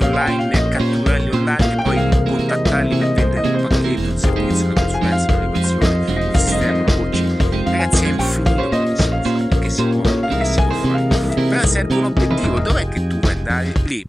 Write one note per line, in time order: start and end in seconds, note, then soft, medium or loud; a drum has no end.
0.00 0.15 A#1 loud
0.00 1.81 A#2 medium
0.00 1.82 A#3 medium
0.00 1.85 A#3 medium
0.00 1.85 C#4 medium
0.00 1.82 G4 medium
0.00 1.83 C#5 medium
0.00 0.20 F5 loud
0.00 1.82 G5 medium
0.00 muted clean electric guitar stroke soft
0.00 kick loud
0.00 closed hi-hat medium
0.00 cowbell medium
0.13 0.25 C#4 medium
0.13 0.26 G4 medium
0.13 0.26 C5 medium
0.21 0.38 G5 loud
0.26 0.47 A#2 loud
0.26 0.38 C#4 medium
0.26 0.38 G4 medium
0.26 0.38 C5 medium
0.26 closed hi-hat medium
0.39 0.56 F5 medium
0.39 muted clean electric guitar stroke soft
0.39 closed hi-hat soft
0.53 0.74 A#1 medium
0.53 0.73 D#5 medium
0.53 muted clean electric guitar stroke soft
0.53 kick loud
0.53 snare loud
0.53 closed hi-hat medium
0.53 cowbell medium
0.66 muted clean electric guitar stroke soft
0.75 1.23 C#5 medium
0.79 1.00 A#2 loud
0.79 0.94 C#4 medium
0.79 0.94 G4 loud
0.79 0.92 C5 loud
0.79 open hi-hat medium
0.93 muted clean electric guitar stroke soft
0.93 snare soft
0.93 closed hi-hat soft
1.06 1.26 A#1 medium
1.06 kick loud
1.06 closed hi-hat medium
1.06 cowbell medium
1.19 muted clean electric guitar stroke medium
1.19 closed hi-hat soft
1.33 1.53 A#2 loud
1.33 1.47 C#4 medium
1.33 1.45 G4 medium
1.33 1.45 C5 loud
1.33 closed hi-hat medium
1.46 muted clean electric guitar stroke soft
1.46 closed hi-hat soft
1.59 1.79 A#2 loud
1.59 1.79 F5 medium
1.59 muted clean electric guitar stroke soft
1.59 kick medium
1.59 snare loud
1.59 closed hi-hat medium
1.59 cowbell medium
1.72 muted clean electric guitar stroke soft
1.78 1.96 G5 loud
1.85 2.26 C2 loud
1.85 3.93 C3 medium
1.85 4.22 C3 medium
1.85 4.21 E3 medium
1.85 3.93 E3 medium
1.85 4.22 G#3 medium
1.85 1.99 A#3 medium
1.85 3.93 A#3 medium
1.85 4.22 A#3 medium
1.85 3.93 C4 medium
1.85 8.16 C4 medium
1.85 1.98 E4 medium
1.85 1.97 G#4 medium
1.85 3.94 G#4 medium
1.85 3.94 A#4 medium
1.85 closed hi-hat medium
1.96 2.11 A#3 medium
1.96 2.10 E4 medium
1.96 2.10 G#4 medium
1.96 2.50 F5 loud
1.96 closed hi-hat medium
2.12 kick loud
2.12 closed hi-hat medium
2.12 cowbell medium
2.26 2.37 A#3 medium
2.26 2.38 E4 medium
2.26 2.39 A#4 medium
2.38 2.67 C3 medium
2.38 2.50 A#3 medium
2.38 2.50 E4 medium
2.38 2.50 A#4 medium
2.38 closed hi-hat medium
2.49 2.66 D#5 loud
2.49 muted clean electric guitar stroke soft
2.49 closed hi-hat soft
2.65 2.85 C2 medium
2.65 3.02 E5 medium
2.65 muted clean electric guitar stroke soft
2.65 kick loud
2.65 snare loud
2.65 closed hi-hat medium
2.65 cowbell medium
2.78 muted clean electric guitar stroke soft
2.92 3.12 C3 loud
2.92 3.06 A#3 medium
2.92 3.04 E4 medium
2.92 3.03 G#4 medium
2.92 open hi-hat medium
3.01 3.19 D#5 loud
3.01 muted clean electric guitar stroke medium
3.01 closed hi-hat soft
3.18 3.38 C2 loud
3.18 3.37 C5 medium
3.18 kick loud
3.18 closed hi-hat medium
3.18 cowbell medium
3.31 muted clean electric guitar stroke soft
3.36 3.54 D#5 loud
3.44 3.64 C3 loud
3.44 3.58 A#3 medium
3.44 3.57 E4 medium
3.44 3.56 G#4 medium
3.44 closed hi-hat medium
3.54 4.29 C5 medium
3.54 muted clean electric guitar stroke soft
3.59 closed hi-hat soft
3.70 3.91 C3 loud
3.70 muted clean electric guitar stroke soft
3.70 kick medium
3.70 snare medium
3.70 closed hi-hat medium
3.70 cowbell medium
3.84 3.96 A#3 medium
3.84 3.96 E4 medium
3.84 3.97 A#4 medium
3.84 closed hi-hat soft
3.97 4.17 E1 medium
3.97 4.08 A#3 medium
3.97 4.08 E4 medium
3.97 4.08 A#4 medium
3.97 open hi-hat medium
4.10 muted clean electric guitar stroke soft
4.10 closed hi-hat medium
4.22 4.43 F1 medium
4.22 6.30 F3 medium
4.22 8.16 F3 medium
4.22 6.31 C4 medium
4.22 6.31 D#4 medium
4.22 10.27 F4 medium
4.22 6.31 G4 medium
4.22 6.32 G#4 medium
4.22 8.16 C5 medium
4.22 muted clean electric guitar stroke soft
4.22 kick loud
4.22 closed hi-hat medium
4.22 cowbell medium
4.36 4.48 G#3 medium
4.36 4.49 D#4 medium
4.36 4.49 G4 medium
4.49 4.70 F2 loud
4.49 4.61 G#3 medium
4.49 4.61 D#4 medium
4.49 4.61 G4 medium
4.49 closed hi-hat medium
4.62 muted clean electric guitar stroke soft
4.62 closed hi-hat soft
4.76 4.96 F1 medium
4.76 4.95 F5 medium
4.76 muted clean electric guitar stroke soft
4.76 kick loud
4.76 snare loud
4.76 closed hi-hat medium
4.76 cowbell medium
4.90 muted clean electric guitar stroke soft
4.94 5.12 G#5 loud
5.02 5.23 F2 loud
5.02 5.16 G#3 loud
5.02 5.16 D#4 medium
5.02 5.15 G4 loud
5.02 open hi-hat medium
5.12 5.66 F5 loud
5.16 muted clean electric guitar stroke soft
5.16 closed hi-hat soft
5.29 5.49 F1 loud
5.29 kick loud
5.29 closed hi-hat medium
5.29 cowbell medium
5.42 muted clean electric guitar stroke soft
5.55 5.76 F2 loud
5.55 5.69 G#3 medium
5.55 5.68 D#4 medium
5.55 5.67 G4 medium
5.55 closed hi-hat medium
5.64 5.80 C5 medium
5.68 muted clean electric guitar stroke soft
5.68 closed hi-hat soft
5.81 6.02 F2 loud
5.81 6.15 D#5 medium
5.81 muted clean electric guitar stroke soft
5.81 kick loud
5.81 snare loud
5.81 closed hi-hat medium
5.81 cowbell medium
5.95 muted clean electric guitar stroke medium
6.08 6.28 E1 medium
6.08 6.21 G#3 medium
6.08 6.21 D#4 medium
6.08 6.20 G4 loud
6.08 closed hi-hat medium
6.16 6.35 D#5 medium
6.21 6.33 G#3 medium
6.21 6.33 D#4 medium
6.21 6.33 G4 medium
6.21 closed hi-hat soft
6.33 6.62 F1 loud
6.33 8.15 F3 medium
6.33 8.17 G3 medium
6.33 8.16 C4 medium
6.33 8.16 D#4 medium
6.33 8.17 A#4 medium
6.33 6.53 F5 medium
6.33 muted clean electric guitar stroke soft
6.33 kick loud
6.33 closed hi-hat medium
6.33 cowbell medium
6.47 6.59 G#3 medium
6.47 6.60 D#4 medium
6.47 6.60 G#4 loud
6.52 6.67 D#5 medium
6.60 6.81 F2 medium
6.60 6.72 G#3 medium
6.60 6.72 D#4 medium
6.60 6.72 G#4 medium
6.60 closed hi-hat medium
6.69 7.45 D#5 loud
6.75 closed hi-hat soft
6.87 7.08 F1 loud
6.87 muted clean electric guitar stroke soft
6.87 kick loud
6.87 snare loud
6.87 closed hi-hat medium
6.87 cowbell medium
7.01 muted clean electric guitar stroke soft
7.13 7.34 F2 loud
7.13 7.28 G#3 medium
7.13 7.26 D#4 medium
7.13 7.25 G4 medium
7.13 open hi-hat medium
7.26 muted clean electric guitar stroke soft
7.26 snare soft
7.26 closed hi-hat medium
7.39 7.60 F1 loud
7.39 muted clean electric guitar stroke soft
7.39 kick loud
7.39 closed hi-hat medium
7.39 cowbell medium
7.52 7.64 G#3 medium
7.52 7.65 D#4 medium
7.52 7.66 G4 medium
7.65 7.87 F2 loud
7.65 7.77 G#3 medium
7.65 7.78 D#4 medium
7.65 7.78 G4 medium
7.65 7.80 F5 medium
7.65 closed hi-hat medium
7.79 8.20 G#5 medium
7.79 closed hi-hat soft
7.92 8.13 F2 loud
7.92 muted clean electric guitar stroke soft
7.92 kick loud
7.92 snare medium
7.92 closed hi-hat medium
7.92 cowbell medium
8.05 8.21 G#3 medium
8.05 8.18 D#4 medium
8.05 8.18 G#4 medium
8.18 8.59 A#1 loud
8.18 9.74 A#2 medium
8.18 9.75 A#3 medium
8.18 12.66 A#3 medium
8.18 8.30 C#4 medium
8.18 10.29 C#4 medium
8.18 9.75 C#4 medium
8.18 8.30 G4 medium
8.18 9.75 G4 medium
8.18 9.76 C5 medium
8.18 8.31 C#5 medium
8.18 8.25 G5 medium
8.18 closed hi-hat medium
8.32 muted clean electric guitar stroke medium
8.32 closed hi-hat medium
8.46 8.60 F5 medium
8.46 muted clean electric guitar stroke soft
8.46 kick loud
8.46 closed hi-hat medium
8.46 cowbell medium
8.58 8.70 C#4 medium
8.58 8.71 G4 medium
8.58 8.72 C5 medium
8.58 8.71 C#5 medium
8.71 8.92 A#2 loud
8.71 8.83 C#4 medium
8.71 8.83 G4 medium
8.71 8.83 C5 medium
8.71 9.13 D#5 loud
8.71 closed hi-hat medium
8.85 muted clean electric guitar stroke soft
8.85 closed hi-hat soft
8.98 9.19 A#1 medium
8.98 muted clean electric guitar stroke medium
8.98 kick loud
8.98 snare loud
8.98 closed hi-hat medium
8.98 cowbell medium
9.12 9.61 F5 medium
9.12 muted clean electric guitar stroke soft
9.25 9.45 A#2 loud
9.25 9.39 C#4 medium
9.25 9.38 G4 loud
9.25 9.37 C5 medium
9.25 open hi-hat medium
9.38 muted clean electric guitar stroke soft
9.38 closed hi-hat medium
9.52 9.72 A#1 loud
9.52 kick loud
9.52 closed hi-hat medium
9.52 cowbell medium
9.65 muted clean electric guitar stroke medium
9.65 closed hi-hat soft
9.78 10.31 A#2 medium
9.78 9.98 A#2 loud
9.78 10.31 A#3 medium
9.78 9.92 C#4 medium
9.78 10.31 C#4 medium
9.78 9.91 G4 medium
9.78 10.32 G4 medium
9.78 10.32 A#4 medium
9.78 9.90 C5 medium
9.78 closed hi-hat medium
9.92 muted clean electric guitar stroke soft
9.92 closed hi-hat soft
10.05 10.25 A#2 loud
10.05 10.23 C#5 medium
10.05 muted clean electric guitar stroke soft
10.05 kick medium
10.05 snare loud
10.05 closed hi-hat medium
10.05 cowbell medium
10.18 muted clean electric guitar stroke soft
10.23 10.41 F5 loud
10.30 10.71 C2 loud
10.30 12.39 C3 medium
10.30 12.68 C3 medium
10.30 12.39 E3 medium
10.30 12.68 E3 medium
10.30 12.68 G#3 medium
10.30 10.44 C4 medium
10.30 12.39 C4 medium
10.30 12.39 D#4 medium
10.30 12.68 D#4 medium
10.30 10.44 E4 medium
10.30 12.40 G#4 medium
10.30 10.43 A#4 medium
10.30 12.14 A#4 medium
10.30 closed hi-hat medium
10.41 10.55 A#4 medium
10.41 10.57 E5 loud
10.41 closed hi-hat medium
10.45 10.56 C4 medium
10.45 10.56 E4 medium
10.58 10.95 G#5 loud
10.58 kick loud
10.58 closed hi-hat medium
10.58 cowbell medium
10.71 10.83 C4 medium
10.71 10.83 E4 medium
10.71 10.84 C5 medium
10.84 11.13 C3 loud
10.84 10.95 C4 medium
10.84 10.95 E4 medium
10.84 10.96 C5 medium
10.84 closed hi-hat medium
10.94 11.30 F5 medium
10.94 closed hi-hat soft
11.10 11.31 C2 loud
11.10 muted clean electric guitar stroke soft
11.10 kick loud
11.10 snare loud
11.10 closed hi-hat medium
11.10 cowbell medium
11.24 muted clean electric guitar stroke soft
11.24 closed hi-hat soft
11.29 11.54 E5 medium
11.37 11.57 C3 loud
11.37 11.51 C4 medium
11.37 11.50 E4 loud
11.37 11.49 A#4 medium
11.37 open hi-hat medium
11.51 muted clean electric guitar stroke soft
11.51 snare soft
11.51 closed hi-hat soft
11.64 11.84 C2 loud
11.64 kick loud
11.64 closed hi-hat medium
11.64 cowbell medium
11.77 muted clean electric guitar stroke soft
11.90 12.10 C3 loud
11.90 12.05 C4 medium
11.90 12.04 E4 medium
11.90 12.03 A#4 medium
11.90 closed hi-hat medium
12.04 muted clean electric guitar stroke medium
12.04 closed hi-hat soft
12.17 12.37 C3 loud
12.17 12.30 D#5 medium
12.17 12.29 G#5 medium
12.17 muted clean electric guitar stroke soft
12.17 kick medium
12.17 snare medium
12.17 cowbell medium
12.30 12.42 C4 medium
12.30 12.43 E4 medium
12.30 12.56 A#4 medium
12.30 12.44 C5 medium
12.30 12.55 E5 medium
12.30 high tom medium
12.43 12.63 E1 loud
12.43 12.54 C4 medium
12.43 12.55 E4 medium
12.43 12.55 C5 medium
12.43 mid tom medium
12.57 12.82 A#4 medium
12.57 12.82 D#5 medium
12.57 muted clean electric guitar stroke soft
12.57 floor tom loud
12.70 12.90 F1 medium
12.70 13.87 F3 medium
12.70 13.87 D#4 medium
12.70 13.87 G4 medium
12.70 13.87 G#4 medium
12.70 kick loud
12.70 closed hi-hat medium
12.84 closed hi-hat soft
12.96 13.16 F2 medium
12.96 closed hi-hat medium
13.10 closed hi-hat soft
13.23 13.43 F1 medium
13.23 kick loud
13.23 snare loud
13.36 closed hi-hat soft
13.50 13.70 F2 medium
13.50 open hi-hat medium
13.63 snare soft
13.63 closed hi-hat soft
13.76 13.87 F1 medium
13.76 kick loud
13.76 closed hi-hat medium